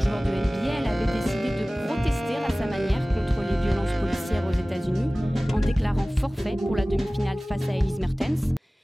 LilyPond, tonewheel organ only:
<<
  \new Staff \with { instrumentName = "Tonewheel organ" } { \time 7/4 \key f \minor \tempo 4 = 147 r1. r4 | r1 r4. ees''8 f''8 aes''8 | r8 ees'4 f'8 g'4 aes'2~ aes'8 r4. | }
  \new Staff \with { instrumentName = "Tonewheel organ" } { \clef bass \time 7/4 \key f \minor <ees bes des'>1.~ <ees bes des'>4 | <ees aes c'>1.~ <ees aes c'>4 | r4. <g aes>4. r1 | }
>>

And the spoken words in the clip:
joueurs de NBA, elle avait décidé de protester à sa manière contre les violences policières aux États-Unis en déclarant forfait pour la demi-finale face à Elise Mertens.